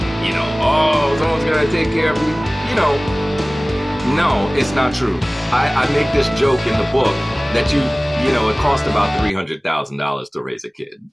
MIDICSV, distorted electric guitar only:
0, 0, Header, 1, 3, 480
1, 0, Start_track
1, 0, Tempo, 611621
1, 253, Time_signature, 4, 2, 24, 8
1, 7298, End_track
2, 0, Start_track
2, 0, Title_t, "Distorted electric guitar"
2, 0, Program_c, 0, 30
2, 0, Note_on_c, 0, 57, 86
2, 10, Note_on_c, 0, 59, 89
2, 17, Note_on_c, 0, 64, 102
2, 21, Note_on_c, 0, 69, 92
2, 1918, Note_off_c, 0, 59, 0
2, 1921, Note_off_c, 0, 57, 0
2, 1921, Note_off_c, 0, 64, 0
2, 1924, Note_on_c, 0, 55, 91
2, 1934, Note_on_c, 0, 59, 91
2, 1938, Note_on_c, 0, 62, 97
2, 1943, Note_off_c, 0, 69, 0
2, 1946, Note_on_c, 0, 67, 101
2, 3833, Note_off_c, 0, 55, 0
2, 3838, Note_off_c, 0, 59, 0
2, 3840, Note_off_c, 0, 62, 0
2, 3844, Note_off_c, 0, 67, 0
2, 4091, Note_on_c, 0, 45, 100
2, 4096, Note_on_c, 0, 52, 94
2, 4100, Note_on_c, 0, 57, 106
2, 4105, Note_on_c, 0, 61, 98
2, 4107, Note_on_c, 0, 64, 102
2, 4446, Note_off_c, 0, 64, 0
2, 4456, Note_on_c, 0, 64, 68
2, 4459, Note_off_c, 0, 61, 0
2, 4468, Note_on_c, 0, 61, 61
2, 4470, Note_off_c, 0, 57, 0
2, 4473, Note_on_c, 0, 57, 58
2, 4565, Note_off_c, 0, 45, 0
2, 4570, Note_off_c, 0, 52, 0
2, 4574, Note_on_c, 0, 45, 92
2, 4580, Note_off_c, 0, 61, 0
2, 4580, Note_on_c, 0, 52, 87
2, 4581, Note_off_c, 0, 57, 0
2, 4581, Note_off_c, 0, 64, 0
2, 4584, Note_on_c, 0, 57, 98
2, 4589, Note_on_c, 0, 61, 86
2, 4590, Note_on_c, 0, 64, 103
2, 4803, Note_off_c, 0, 52, 0
2, 4813, Note_on_c, 0, 52, 82
2, 4815, Note_off_c, 0, 61, 0
2, 4818, Note_off_c, 0, 57, 0
2, 4821, Note_on_c, 0, 57, 79
2, 4822, Note_off_c, 0, 64, 0
2, 4824, Note_on_c, 0, 61, 86
2, 4832, Note_on_c, 0, 64, 82
2, 4923, Note_off_c, 0, 64, 0
2, 4927, Note_off_c, 0, 61, 0
2, 4930, Note_off_c, 0, 52, 0
2, 4935, Note_off_c, 0, 57, 0
2, 5052, Note_off_c, 0, 45, 0
2, 5170, Note_on_c, 0, 64, 75
2, 5179, Note_on_c, 0, 61, 56
2, 5188, Note_on_c, 0, 57, 62
2, 5292, Note_on_c, 0, 52, 76
2, 5293, Note_off_c, 0, 61, 0
2, 5294, Note_off_c, 0, 57, 0
2, 5297, Note_on_c, 0, 57, 74
2, 5299, Note_off_c, 0, 64, 0
2, 5303, Note_on_c, 0, 61, 83
2, 5308, Note_on_c, 0, 64, 81
2, 5412, Note_off_c, 0, 64, 0
2, 5413, Note_off_c, 0, 61, 0
2, 5417, Note_off_c, 0, 52, 0
2, 5420, Note_off_c, 0, 57, 0
2, 5537, Note_on_c, 0, 45, 100
2, 5544, Note_on_c, 0, 52, 99
2, 5547, Note_on_c, 0, 57, 95
2, 5552, Note_on_c, 0, 61, 104
2, 5554, Note_on_c, 0, 64, 101
2, 5642, Note_off_c, 0, 64, 0
2, 5651, Note_off_c, 0, 61, 0
2, 5652, Note_on_c, 0, 64, 75
2, 5661, Note_on_c, 0, 61, 69
2, 5666, Note_off_c, 0, 57, 0
2, 5670, Note_on_c, 0, 57, 60
2, 5771, Note_off_c, 0, 52, 0
2, 5780, Note_on_c, 0, 52, 79
2, 5783, Note_off_c, 0, 61, 0
2, 5784, Note_off_c, 0, 57, 0
2, 5787, Note_on_c, 0, 57, 84
2, 5788, Note_off_c, 0, 64, 0
2, 5793, Note_on_c, 0, 61, 78
2, 5798, Note_on_c, 0, 64, 88
2, 5893, Note_off_c, 0, 45, 0
2, 6000, Note_off_c, 0, 52, 0
2, 6007, Note_off_c, 0, 61, 0
2, 6009, Note_off_c, 0, 64, 0
2, 6011, Note_on_c, 0, 50, 95
2, 6017, Note_off_c, 0, 57, 0
2, 6020, Note_on_c, 0, 57, 96
2, 6026, Note_on_c, 0, 62, 109
2, 6035, Note_on_c, 0, 66, 119
2, 6359, Note_off_c, 0, 66, 0
2, 6369, Note_on_c, 0, 66, 80
2, 6376, Note_off_c, 0, 62, 0
2, 6379, Note_on_c, 0, 62, 60
2, 6386, Note_off_c, 0, 57, 0
2, 6389, Note_on_c, 0, 57, 57
2, 6480, Note_off_c, 0, 50, 0
2, 6490, Note_on_c, 0, 50, 92
2, 6494, Note_off_c, 0, 57, 0
2, 6497, Note_on_c, 0, 57, 94
2, 6498, Note_off_c, 0, 62, 0
2, 6498, Note_off_c, 0, 66, 0
2, 6502, Note_on_c, 0, 62, 104
2, 6508, Note_on_c, 0, 66, 101
2, 6718, Note_off_c, 0, 50, 0
2, 6727, Note_on_c, 0, 50, 79
2, 6731, Note_off_c, 0, 57, 0
2, 6734, Note_on_c, 0, 57, 79
2, 6737, Note_off_c, 0, 62, 0
2, 6738, Note_off_c, 0, 66, 0
2, 6740, Note_on_c, 0, 62, 84
2, 6747, Note_on_c, 0, 66, 82
2, 6843, Note_off_c, 0, 66, 0
2, 6848, Note_off_c, 0, 57, 0
2, 6848, Note_off_c, 0, 62, 0
2, 7085, Note_on_c, 0, 66, 74
2, 7088, Note_off_c, 0, 50, 0
2, 7094, Note_on_c, 0, 62, 72
2, 7104, Note_on_c, 0, 57, 57
2, 7206, Note_off_c, 0, 57, 0
2, 7207, Note_on_c, 0, 50, 81
2, 7212, Note_off_c, 0, 62, 0
2, 7215, Note_on_c, 0, 57, 76
2, 7218, Note_off_c, 0, 66, 0
2, 7222, Note_on_c, 0, 62, 84
2, 7227, Note_on_c, 0, 66, 81
2, 7298, Note_off_c, 0, 50, 0
2, 7298, Note_off_c, 0, 57, 0
2, 7298, Note_off_c, 0, 62, 0
2, 7298, Note_off_c, 0, 66, 0
2, 7298, End_track
3, 0, Start_track
3, 0, Title_t, "Muted distorted electric guitar strokes"
3, 4932, Note_on_c, 9, 29, 57
3, 5011, Note_off_c, 9, 29, 0
3, 5421, Note_on_c, 9, 29, 53
3, 5500, Note_off_c, 9, 29, 0
3, 6853, Note_on_c, 9, 29, 56
3, 6931, Note_off_c, 9, 29, 0
3, 7298, End_track
0, 0, End_of_file